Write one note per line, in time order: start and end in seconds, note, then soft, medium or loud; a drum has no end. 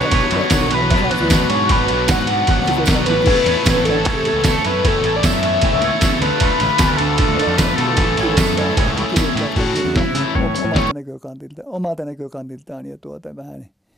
0.00 0.11 B2 loud
0.00 0.11 F#3 loud
0.00 0.13 B3 loud
0.00 0.12 D4 loud
0.00 0.13 F#4 loud
0.00 0.13 B4 loud
0.00 0.68 C#5 medium
0.11 0.21 B1 loud
0.11 0.32 B2 loud
0.11 0.32 F#3 loud
0.11 0.33 B3 medium
0.11 0.33 D4 loud
0.11 0.34 F#4 loud
0.11 0.33 B4 loud
0.11 kick loud
0.11 ride loud
0.31 0.41 F#2 loud
0.31 0.51 B2 medium
0.31 0.52 F#3 medium
0.31 0.53 B3 medium
0.31 0.53 D4 medium
0.31 0.54 F#4 loud
0.31 0.52 B4 loud
0.31 ride medium
0.50 0.92 B1 loud
0.50 0.71 B2 loud
0.50 0.71 F#3 loud
0.50 0.71 B3 loud
0.50 0.72 D4 medium
0.50 0.72 B4 loud
0.50 kick loud
0.50 snare loud
0.50 ride loud
0.50 tambourine loud
0.54 0.72 F#4 loud
0.71 0.89 B2 medium
0.71 0.90 F#3 medium
0.71 0.91 B3 loud
0.71 0.90 D4 medium
0.71 0.91 F#4 loud
0.71 0.93 B4 medium
0.71 0.91 B4 medium
0.71 ride medium
0.83 snare soft
0.90 0.99 F#2 medium
0.90 1.09 B2 loud
0.90 1.10 F#3 medium
0.90 1.12 B3 loud
0.90 1.11 D4 loud
0.90 1.12 F#4 loud
0.90 1.47 B4 medium
0.90 1.11 B4 loud
0.90 kick loud
0.90 ride medium
1.02 1.10 B1 medium
1.10 1.29 B2 medium
1.10 1.30 F#3 medium
1.10 1.31 B3 medium
1.10 1.31 D4 medium
1.10 1.31 F#4 loud
1.10 1.32 B4 medium
1.10 ride medium
1.20 1.46 D2 medium
1.30 1.49 B2 medium
1.30 1.49 F#3 loud
1.30 1.51 B3 loud
1.30 1.51 D4 loud
1.30 1.51 F#4 loud
1.30 1.52 B4 loud
1.30 kick loud
1.30 snare loud
1.30 ride medium
1.30 tambourine medium
1.50 1.67 G#2 medium
1.50 1.69 B2 medium
1.50 1.70 F#3 medium
1.50 1.71 B3 medium
1.50 1.71 D4 loud
1.50 1.71 F#4 medium
1.50 1.70 B4 medium
1.50 1.73 C#5 medium
1.50 ride medium
1.69 1.87 G#1 loud
1.69 1.89 B2 loud
1.69 1.90 F#3 medium
1.69 1.91 B3 medium
1.69 1.91 D4 medium
1.69 1.91 F#4 loud
1.69 1.91 B4 loud
1.69 2.13 B4 loud
1.69 kick loud
1.69 ride medium
1.88 2.07 B1 medium
1.88 2.09 B2 medium
1.88 2.10 F#3 medium
1.88 2.11 B3 medium
1.88 2.11 D4 medium
1.88 2.11 F#4 loud
1.88 2.10 B4 medium
1.88 ride medium
2.08 2.42 G#2 medium
2.08 2.28 B2 loud
2.08 2.29 F#3 loud
2.08 2.30 B3 loud
2.08 2.30 D4 loud
2.08 2.30 B4 loud
2.08 2.69 F#5 loud
2.08 kick loud
2.08 snare loud
2.08 ride loud
2.08 tambourine loud
2.12 2.31 F#4 loud
2.27 2.48 B2 medium
2.27 2.49 F#3 medium
2.27 2.51 B3 medium
2.27 2.50 D4 medium
2.27 2.51 B4 medium
2.27 ride medium
2.32 2.50 F#4 medium
2.47 2.60 G#1 loud
2.47 2.67 B2 loud
2.47 2.68 F#3 loud
2.47 2.69 B3 loud
2.47 2.70 F#4 loud
2.47 kick loud
2.47 ride medium
2.51 2.69 D4 loud
2.51 2.70 B4 loud
2.58 2.67 D2 medium
2.67 2.86 C#2 medium
2.67 2.88 B2 medium
2.67 2.88 F#3 medium
2.67 2.90 B3 medium
2.67 2.89 D4 medium
2.67 2.90 F#4 loud
2.67 2.90 B4 medium
2.67 ride medium
2.86 3.05 B1 medium
2.86 3.07 B2 medium
2.86 3.08 F#3 loud
2.86 kick loud
2.86 snare loud
2.86 ride medium
2.86 tambourine medium
2.90 3.09 B3 loud
2.90 3.08 D4 medium
2.90 3.09 F#4 loud
2.90 3.09 B4 loud
3.06 3.25 A1 medium
3.06 3.26 B2 medium
3.06 3.27 F#3 medium
3.06 3.28 B3 medium
3.06 3.27 D4 medium
3.06 3.27 F#4 loud
3.06 3.86 B4 medium
3.06 3.29 B4 medium
3.06 snare soft
3.06 ride medium
3.26 3.35 A1 loud
3.26 3.46 A2 medium
3.26 3.46 E3 medium
3.26 3.47 A3 medium
3.26 3.47 B3 medium
3.26 3.47 C#4 loud
3.26 3.48 E4 loud
3.26 3.48 A4 loud
3.26 3.48 C#5 loud
3.26 kick loud
3.26 crash loud
3.45 3.55 E2 loud
3.45 3.66 A2 medium
3.45 3.66 E3 medium
3.45 3.67 A3 medium
3.45 3.67 B3 medium
3.45 3.67 C#4 medium
3.45 3.68 E4 medium
3.45 3.69 A4 medium
3.45 3.69 C#5 loud
3.45 ride medium
3.66 4.06 A1 loud
3.66 3.85 A2 medium
3.66 3.85 E3 medium
3.66 3.87 A3 medium
3.66 3.86 B3 medium
3.66 3.87 C#4 loud
3.66 3.87 E4 medium
3.66 3.89 A4 loud
3.66 3.88 C#5 loud
3.66 kick loud
3.66 snare loud
3.66 ride loud
3.66 tambourine medium
3.85 4.05 A2 medium
3.85 4.05 E3 medium
3.85 4.06 A3 loud
3.85 4.06 B3 medium
3.85 4.06 C#4 medium
3.85 4.06 E4 loud
3.85 4.05 A4 medium
3.85 4.08 C#5 medium
3.85 ride medium
3.89 4.08 A4 medium
4.05 4.13 E2 loud
4.05 4.25 A2 loud
4.05 4.26 E3 loud
4.05 4.27 A3 loud
4.05 4.26 B3 medium
4.05 4.26 C#4 loud
4.05 4.27 E4 loud
4.05 4.68 A4 medium
4.05 4.27 A4 loud
4.05 4.27 C#5 loud
4.05 kick loud
4.05 ride loud
4.13 4.23 A1 medium
4.25 4.44 A2 medium
4.25 4.46 E3 medium
4.25 4.46 A3 medium
4.25 4.45 B3 medium
4.25 4.45 C#4 medium
4.25 4.46 E4 medium
4.25 4.47 A4 medium
4.25 4.47 C#5 medium
4.25 ride medium
4.33 4.59 C#2 medium
4.44 4.64 A2 medium
4.44 4.64 E3 medium
4.44 4.66 A3 loud
4.44 4.64 B3 loud
4.44 4.65 C#4 loud
4.44 4.65 E4 loud
4.44 4.66 A4 loud
4.44 kick loud
4.44 snare loud
4.44 ride medium
4.44 tambourine medium
4.48 4.66 C#5 loud
4.65 4.81 F#2 medium
4.65 4.82 A2 medium
4.65 4.83 E3 medium
4.65 4.84 A3 medium
4.65 4.83 B3 medium
4.65 4.84 C#4 medium
4.65 4.85 E4 medium
4.65 4.86 A4 medium
4.65 4.89 B4 medium
4.65 4.85 C#5 medium
4.65 ride medium
4.83 5.01 F#1 loud
4.83 5.02 A2 medium
4.83 5.03 E3 medium
4.83 5.04 A3 loud
4.83 5.04 B3 loud
4.83 5.03 C#4 loud
4.83 5.05 E4 loud
4.83 5.05 A4 loud
4.83 5.18 A4 loud
4.83 5.05 C#5 loud
4.83 kick loud
4.83 ride medium
5.02 5.20 A1 medium
5.02 5.23 A2 medium
5.02 5.23 E3 medium
5.02 5.25 A3 medium
5.02 5.23 B3 medium
5.02 5.24 C#4 medium
5.02 5.25 E4 medium
5.02 5.25 A4 medium
5.02 5.24 C#5 loud
5.02 ride medium
5.16 5.27 D5 medium
5.23 5.57 F#2 medium
5.23 5.42 A2 medium
5.23 5.43 E3 medium
5.23 5.44 A3 medium
5.23 5.43 B3 medium
5.23 5.44 C#4 loud
5.23 5.44 E4 loud
5.23 5.44 A4 loud
5.23 5.44 C#5 loud
5.23 5.84 E5 loud
5.23 kick loud
5.23 snare loud
5.23 ride loud
5.23 tambourine loud
5.43 5.62 A2 medium
5.43 5.63 E3 medium
5.43 5.64 A3 medium
5.43 5.61 B3 medium
5.43 5.63 C#4 medium
5.43 5.64 E4 loud
5.43 5.63 A4 loud
5.43 5.63 C#5 medium
5.43 ride medium
5.54 snare soft
5.61 5.74 F#1 loud
5.61 5.81 A2 medium
5.61 5.82 E3 loud
5.61 5.83 A3 medium
5.61 5.81 B3 medium
5.61 5.82 C#4 loud
5.61 5.83 E4 loud
5.61 5.83 A4 loud
5.61 5.83 C#5 loud
5.61 kick loud
5.61 ride medium
5.73 5.89 C#2 medium
5.82 6.02 A2 medium
5.82 6.02 E3 medium
5.82 6.03 A3 medium
5.82 6.00 B3 medium
5.82 6.03 C#4 medium
5.82 6.03 E4 loud
5.82 6.02 A4 medium
5.82 6.02 C#5 medium
5.82 ride medium
6.01 6.21 A2 medium
6.01 6.21 E3 loud
6.01 6.23 A3 loud
6.01 6.20 B3 loud
6.01 6.22 C#4 loud
6.01 6.22 E4 loud
6.01 6.21 A4 loud
6.01 6.21 C#5 loud
6.01 kick loud
6.01 snare loud
6.01 ride medium
6.01 tambourine medium
6.21 6.30 D2 medium
6.21 6.40 D3 loud
6.21 6.42 A3 loud
6.21 6.41 D4 loud
6.21 6.42 F4 loud
6.21 6.42 A4 loud
6.21 6.98 B4 loud
6.21 snare soft
6.21 ride medium
6.40 6.50 D2 loud
6.40 6.61 D3 medium
6.40 6.62 A3 loud
6.40 6.62 D4 loud
6.40 6.62 F4 loud
6.40 6.61 A4 loud
6.40 kick loud
6.40 ride loud
6.60 6.69 A1 medium
6.60 6.79 D3 medium
6.60 6.79 A3 medium
6.60 6.79 D4 medium
6.60 6.80 F4 medium
6.60 6.80 A4 loud
6.60 ride medium
6.78 7.19 D2 loud
6.78 6.99 D3 loud
6.78 7.00 A3 loud
6.78 7.00 D4 medium
6.78 7.01 F4 loud
6.78 7.01 A4 loud
6.78 kick loud
6.78 snare loud
6.78 ride loud
6.78 tambourine loud
6.97 7.16 D3 medium
6.97 7.19 A3 loud
6.97 7.59 A4 loud
6.97 ride medium
7.01 7.18 D4 medium
7.01 7.19 F4 loud
7.01 7.21 A4 medium
7.18 7.27 A1 loud
7.18 7.38 D3 medium
7.18 7.39 A3 medium
7.18 7.39 D4 loud
7.18 7.40 F4 loud
7.18 7.40 A4 loud
7.18 kick loud
7.18 ride loud
7.28 7.37 D2 loud
7.39 7.59 D3 medium
7.39 7.60 A3 medium
7.39 7.59 D4 loud
7.39 7.60 F4 medium
7.39 7.59 A4 medium
7.39 ride medium
7.47 7.73 F2 medium
7.57 7.79 D3 loud
7.57 7.80 A3 loud
7.57 7.80 D4 loud
7.57 7.80 F4 loud
7.57 7.80 A4 loud
7.57 7.77 B4 loud
7.57 kick loud
7.57 snare loud
7.57 ride loud
7.57 tambourine loud
7.76 7.95 B2 medium
7.76 7.98 D3 medium
7.76 9.15 A4 loud
7.76 snare soft
7.76 ride medium
7.80 7.99 A3 medium
7.80 7.98 D4 loud
7.80 7.99 F4 loud
7.80 7.98 A4 medium
7.97 8.14 A1 loud
7.97 8.18 A2 medium
7.97 8.18 E3 medium
7.97 8.18 A3 loud
7.97 8.19 C#4 loud
7.97 8.20 E4 loud
7.97 8.18 G#4 loud
7.97 kick loud
7.97 ride loud
8.17 8.35 A1 medium
8.17 8.37 A2 medium
8.17 8.37 E3 medium
8.17 8.38 A3 medium
8.17 8.38 C#4 medium
8.17 8.39 E4 medium
8.17 8.38 G#4 medium
8.17 ride medium
8.37 8.70 F#2 medium
8.37 8.57 A2 medium
8.37 8.58 E3 loud
8.37 8.58 A3 loud
8.37 8.59 C#4 loud
8.37 8.59 E4 loud
8.37 8.57 G#4 loud
8.37 kick loud
8.37 snare loud
8.37 ride medium
8.37 tambourine loud
8.57 8.75 A2 medium
8.57 8.76 E3 medium
8.57 8.77 A3 medium
8.57 8.77 C#4 medium
8.57 8.77 E4 loud
8.57 8.78 G#4 medium
8.57 ride medium
8.76 8.87 G#1 loud
8.76 8.95 A2 medium
8.76 8.97 E3 medium
8.76 8.96 A3 loud
8.76 8.97 C#4 loud
8.76 8.98 E4 loud
8.76 8.96 G#4 loud
8.76 kick loud
8.76 ride medium
8.86 9.03 C#2 medium
8.96 9.15 A2 medium
8.96 9.16 E3 medium
8.96 9.16 A3 medium
8.96 9.16 C#4 medium
8.96 9.17 E4 medium
8.96 9.16 G#4 medium
8.96 ride medium
9.16 9.35 A2 loud
9.16 9.36 E3 medium
9.16 9.36 A3 loud
9.16 9.36 C#4 medium
9.16 9.37 E4 loud
9.16 9.36 G#4 loud
9.16 kick loud
9.16 snare loud
9.16 ride medium
9.16 tambourine medium
9.36 9.44 A2 medium
9.36 9.55 A2 medium
9.36 9.55 E3 medium
9.36 9.55 A3 medium
9.36 9.55 C#4 loud
9.36 9.56 E4 medium
9.36 9.55 G#4 medium
9.36 snare soft
9.36 ride medium
9.56 9.73 A2 medium
9.56 9.76 E3 medium
9.56 9.76 A3 medium
9.56 9.76 C#4 medium
9.56 9.76 E4 medium
9.56 9.93 F#4 medium
9.56 kick medium
9.56 crash medium
9.76 muted distorted electric guitar stroke soft
9.76 closed hi-hat medium
9.85 10.02 E2 medium
9.96 10.36 E4 medium
9.96 muted distorted electric guitar stroke soft
9.96 kick medium
9.96 snare medium
10.15 10.23 C#3 medium
10.15 10.34 E3 medium
10.15 10.34 A3 medium
10.15 10.34 C#4 medium
10.15 10.34 E4 medium
10.15 closed hi-hat medium
10.35 10.52 A2 medium
10.35 10.91 C#5 loud
10.35 muted distorted electric guitar stroke soft
10.35 kick medium
10.54 muted distorted electric guitar stroke soft
10.54 closed hi-hat medium
10.64 10.90 A2 medium
10.73 10.91 E3 medium
10.73 10.91 A3 medium
10.73 10.91 C#4 medium
10.73 10.91 E4 medium
10.73 kick medium
10.73 snare medium